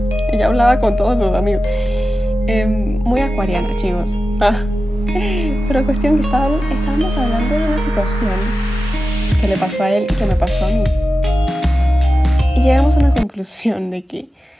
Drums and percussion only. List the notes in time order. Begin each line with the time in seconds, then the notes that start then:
9.32 kick, closed hi-hat
9.55 snare
9.70 closed hi-hat
10.08 snare, closed hi-hat
10.31 kick
10.47 open hi-hat
10.70 closed hi-hat
10.85 kick, closed hi-hat
11.24 closed hi-hat
11.48 snare
11.63 snare, closed hi-hat
12.01 closed hi-hat
12.25 snare
12.40 kick, closed hi-hat
12.78 closed hi-hat
13.00 kick
13.16 snare, closed hi-hat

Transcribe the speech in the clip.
Ella hablaba con todos sus amigos. Em, muy acuariana, chicos. Ah. Pero cuestión que estaba, estábamos hablando de una situación que le pasó a él y que me pasó a mí. Y llegamos a una conclusión de que